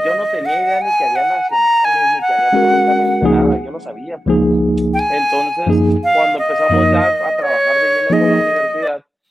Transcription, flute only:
0, 0, Header, 1, 2, 480
1, 0, Start_track
1, 0, Tempo, 697674
1, 1503, Time_signature, 4, 2, 24, 8
1, 6106, End_track
2, 0, Start_track
2, 0, Title_t, "Flute"
2, 0, Program_c, 0, 73
2, 0, Note_on_c, 0, 75, 84
2, 313, Note_on_c, 0, 78, 78
2, 323, Note_off_c, 0, 75, 0
2, 561, Note_on_c, 0, 80, 94
2, 571, Note_off_c, 0, 78, 0
2, 795, Note_on_c, 0, 78, 80
2, 805, Note_off_c, 0, 80, 0
2, 1029, Note_off_c, 0, 78, 0
2, 1036, Note_on_c, 0, 82, 99
2, 1270, Note_on_c, 0, 80, 101
2, 1281, Note_off_c, 0, 82, 0
2, 1507, Note_off_c, 0, 80, 0
2, 1522, Note_on_c, 0, 78, 93
2, 2445, Note_off_c, 0, 78, 0
2, 3397, Note_on_c, 0, 79, 85
2, 3436, Note_on_c, 0, 80, 94
2, 3446, Note_off_c, 0, 79, 0
2, 3909, Note_off_c, 0, 80, 0
2, 4154, Note_on_c, 0, 77, 100
2, 4372, Note_off_c, 0, 77, 0
2, 4395, Note_on_c, 0, 75, 96
2, 5081, Note_off_c, 0, 75, 0
2, 5081, Note_on_c, 0, 75, 63
2, 5107, Note_on_c, 0, 73, 105
2, 5117, Note_off_c, 0, 75, 0
2, 5592, Note_on_c, 0, 75, 96
2, 5603, Note_off_c, 0, 73, 0
2, 6072, Note_on_c, 0, 74, 81
2, 6083, Note_off_c, 0, 75, 0
2, 6106, Note_off_c, 0, 74, 0
2, 6106, End_track
0, 0, End_of_file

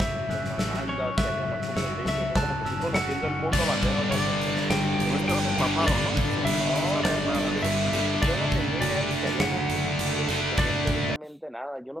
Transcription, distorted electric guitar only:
0, 0, Header, 1, 2, 480
1, 0, Start_track
1, 0, Tempo, 587659
1, 961, Time_signature, 4, 2, 24, 8
1, 9115, End_track
2, 0, Start_track
2, 0, Title_t, "Distorted electric guitar"
2, 0, Program_c, 0, 30
2, 2878, Note_on_c, 0, 43, 93
2, 2889, Note_on_c, 0, 50, 104
2, 2899, Note_on_c, 0, 55, 102
2, 4543, Note_off_c, 0, 43, 0
2, 4548, Note_off_c, 0, 55, 0
2, 4549, Note_off_c, 0, 50, 0
2, 4558, Note_on_c, 0, 55, 86
2, 4569, Note_on_c, 0, 50, 75
2, 4580, Note_on_c, 0, 43, 74
2, 4784, Note_off_c, 0, 55, 0
2, 4789, Note_off_c, 0, 50, 0
2, 4791, Note_off_c, 0, 43, 0
2, 4800, Note_on_c, 0, 43, 101
2, 4813, Note_on_c, 0, 50, 107
2, 4822, Note_on_c, 0, 55, 112
2, 6464, Note_off_c, 0, 43, 0
2, 6466, Note_off_c, 0, 55, 0
2, 6471, Note_off_c, 0, 50, 0
2, 6476, Note_on_c, 0, 55, 89
2, 6490, Note_on_c, 0, 50, 79
2, 6497, Note_on_c, 0, 43, 76
2, 6702, Note_off_c, 0, 55, 0
2, 6705, Note_off_c, 0, 50, 0
2, 6713, Note_off_c, 0, 43, 0
2, 6715, Note_on_c, 0, 50, 98
2, 6727, Note_on_c, 0, 57, 111
2, 6735, Note_on_c, 0, 62, 110
2, 8383, Note_off_c, 0, 50, 0
2, 8389, Note_off_c, 0, 57, 0
2, 8398, Note_off_c, 0, 62, 0
2, 8401, Note_on_c, 0, 62, 97
2, 8411, Note_on_c, 0, 57, 87
2, 8422, Note_on_c, 0, 50, 71
2, 8628, Note_off_c, 0, 50, 0
2, 8631, Note_off_c, 0, 57, 0
2, 8638, Note_on_c, 0, 50, 90
2, 8651, Note_on_c, 0, 57, 92
2, 8657, Note_off_c, 0, 62, 0
2, 8661, Note_on_c, 0, 62, 101
2, 9115, Note_off_c, 0, 50, 0
2, 9115, Note_off_c, 0, 57, 0
2, 9115, Note_off_c, 0, 62, 0
2, 9115, End_track
0, 0, End_of_file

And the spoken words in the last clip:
pues más bandas, que había más competencia, fue como que fui conociendo el mundo bandero realmente, ¿no? no estabas empapado, ¿no? En ese momento no, sabías nada, absolutamente. Yo no tenía idea ni que había nacionales, ni que había absolutamente nada, yo no